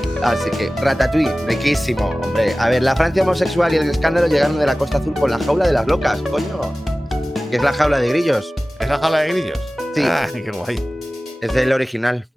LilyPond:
<<
  \new Staff \with { instrumentName = "Synth pluck" } { \time 4/4 \key e \mixolydian \tempo 4 = 123 r16 cis''16 r16 b'8 r16 e''16 r16 e''8 fis''16 r8. e''16 r16 | r16 cis''16 r16 b'8 r16 e''16 r16 e''8 fis''16 r16 gis''16 r16 a''16 r16 | r16 cis''16 r16 b'8 r16 d''16 r16 d''8 fis''16 r8. e''16 r16 | r16 d''16 r16 cis''8 r16 e''16 r16 e''8 fis''16 r16 gis''16 r16 a''16 r16 |
r1 | r1 | }
  \new Staff \with { instrumentName = "Grand piano" } { \time 4/4 \key e \mixolydian b'8 d''4. e''8 d''8 cis''4 | b'8 b'2. r8 | r1 | r2. r8 b'8 |
cis''8 d''4. e''8 d''8 cis''4 | b'8 b'2. cis''8 | }
  \new Staff \with { instrumentName = "Synth keys" } { \time 4/4 \key e \mixolydian <b e' gis'>4 r4. <b e' gis'>4 r8 | <b e' gis'>4 r4. <b e' gis'>4 <d' fis' a'>8~ | <d' fis' a'>4 r4. <d' fis' a'>4 r8 | <d' fis' a'>4 r4. <d' fis' a'>4 r8 |
<b e' gis'>8 <b e' gis'>4 r8 <b e' gis'>4 r4 | <b e' b'>8 <b e' gis'>4 r8 <b e' gis'>4 r8 <d' fis' a'>8 | }
  \new Staff \with { instrumentName = "Analog synth pad" } { \clef bass \time 4/4 \key e \mixolydian << { e'1 | d'2.~ d'8 fis'8~ | fis'2.~ fis'8 e'8~ | e'1 |
r1 | r1 | } \\ { <b, e gis>1~ | <b, e gis>2.~ <b, e gis>8 <d fis a>8~ | <d fis a>1~ | <d fis a>1 |
r1 | r1 | } >> }
  \new Staff \with { instrumentName = "Picked electric bass" } { \clef bass \time 4/4 \key e \mixolydian e,,8 e,,8 e,,8 e,,8 e,,8 e,,8 b,,8 fis,,8 | e,,8 e,,8 e,,8 e,,8 e,,8 e,,8 b,,8 d,8~ | d,8 d,8 d,8 d,8 d,8 d,8 d,8 cis,8 | d,8 d,8 d,8 d,8 d,8 d,8 a,8 d,8 |
r1 | r1 | }
  \new DrumStaff \with { instrumentName = "Drums" } \drummode { \time 4/4 <cymc bd>8 hh16 hh16 sn8 hh16 hh16 <hh bd>8 hh16 hh16 sn8 <hh bd>16 hh16 | <hh bd>8 hh16 hh16 sn8 hh16 hh16 <hh bd>8 hh16 hh16 sn8 hh16 hh16 | <hh bd>8 hh16 hh16 sn8 hh16 hh16 <hh bd>8 hh16 hh16 sn8 <hh bd>16 hh16 | <hh bd>8 hh16 hh16 sn8 hh16 hh16 <hh bd>8 <hh bd>16 hh16 sn8 hho16 hh16 |
<hh bd>8 hh16 hh16 hh8 <hh bd>16 hh16 <hh bd>8 hh16 hh16 hh8 <hh bd>16 hh16 | hh8 hh16 hh16 hh8 hh16 hh16 <hh bd>8 hh16 hh16 hh8 <hh bd>16 hh16 | }
>>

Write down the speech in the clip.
Así que, Ratatouille, riquísimo, hombre. A ver, la Francia homosexual y el escándalo llegaron de la Costa Azul con la jaula de las locas, coño. Que es la jaula de grillos. ¿Es la jala de grillos? Sí. Ah, qué guay. Es del original.